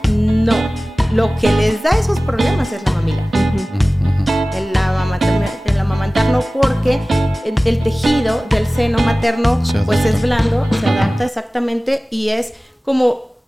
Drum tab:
HH |x-----x--x--x-----x--x--x-----x--x--x-----x--x--|x-----x--x--x-----x--x--x-----x--x--x-----x--x--|x-----x--x--x-----x--x--x-----x--x--------------|
SD |------------r-----------------------r-----------|------------r-----------------------r-----------|------------r-----------------------o---o-------|
T2 |------------------------------------------------|------------------------------------------------|------------------------------------------o-----|
FT |------------------------------------------------|------------------------------------------------|--------------------------------------------o---|
BD |o-----------o-----------o-----------o-----------|o-----------o-----------o-----------o-----------|o-----------o-----o-----o-----------o-----------|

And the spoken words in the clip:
No, lo que les da esos problemas es la mamila. el, amamantar, no porque el, tejido del seno materno pues es blando, se adapta exactamente y es como